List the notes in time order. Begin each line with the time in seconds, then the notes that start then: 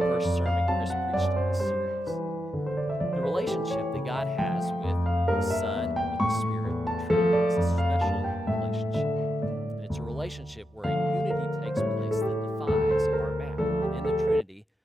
Already playing: F3 C4 A4
0.01 D5
0.24 F2
0.46 F5
0.68 F#3 C4 A5
0.90 F#5
1.13 F#2 D5
1.36 C5
1.60 G3 D4 C5
2.07 E3 B4
2.53 D3
2.66 C5
2.77 D5
2.89 E5
3.00 F3 D5
3.13 C5
3.23 B4
3.35 A4
3.47 E3 A3 G4
3.70 C#5
3.94 C#3
4.16 E5
4.38 F3 A3 G5
4.83 F2
5.06 F5
5.28 G2 A#3 A#4
5.50 E5
5.74 E2
5.96 G5
6.20 A2 A3 C#6
6.64 E2
6.87 A5
7.10 F3 A3 A4
7.33 D5
7.56 F2
7.78 F5
8.01 G2 A#3 A5
8.24 G5
8.47 A2 A3 E5
8.94 D3 A3 D4 E5
9.42 A2 D5
9.90 D2
10.84 D3 F3 A3 D4 F5
11.30 A#4
11.65 C5
11.76 A2 G3 A3 E4 C#5
12.11 A4
12.22 G4
12.67 D2 A4
12.91 C5
13.13 A#4
13.58 F3 A3 D4 A4
13.82 G4
14.05 A4
14.28 A4